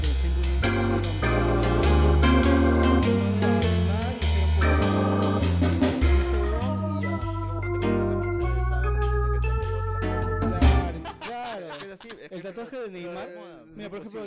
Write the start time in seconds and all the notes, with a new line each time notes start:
0.03 C2, ride
0.43 ride
0.62 G1 A#3 C4 C#4 F4 G4, hi-hat pedal, ride
1.04 ride
1.22 A#1 G#3 C4 D4 F4 G4, ride
1.63 F3 F4, ride
1.82 D2 G#3 G#4, hi-hat pedal, ride
2.22 A#3 C4 C#4 F4 G4 C5, snare, ride
2.42 D#2 C#4 C#5, ride
2.83 C4 C5, ride
3.01 G2 A#3 A#4, hi-hat pedal, ride
3.42 A#3 G#4, ride
3.62 F2 A3 A4, ride
4.01 F2, ride
4.21 D#2, hi-hat pedal, ride
4.61 A3 C4 D4 D#4 G4, ride
4.81 G2, ride
5.22 ride
5.41 F2, snare, hi-hat pedal
5.62 snare
5.81 F2, snare
6.01 C2 F4, kick, crash
6.44 D#4
6.61 G2, closed hi-hat
7.01 E4, open hi-hat
7.21 G1, open hi-hat
7.63 F4
7.82 G3 A#3 D#4, closed hi-hat
8.24 F4
8.41 B1 F#4, open hi-hat
8.84 G#4
9.02 closed hi-hat
9.42 A4, open hi-hat
9.61 F#1, open hi-hat
10.02 F#3 A3 D#4
10.22 floor tom
10.42 mid tom
10.61 A#1 G#3 D4 G4 D5, kick, snare, crash